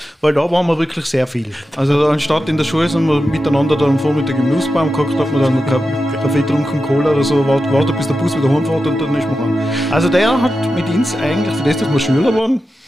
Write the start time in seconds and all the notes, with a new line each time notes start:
0.61 A2
1.08 A3
1.40 C#4
1.57 E4
2.29 E5
10.19 F#5 F#6
11.01 F#4
11.65 G#4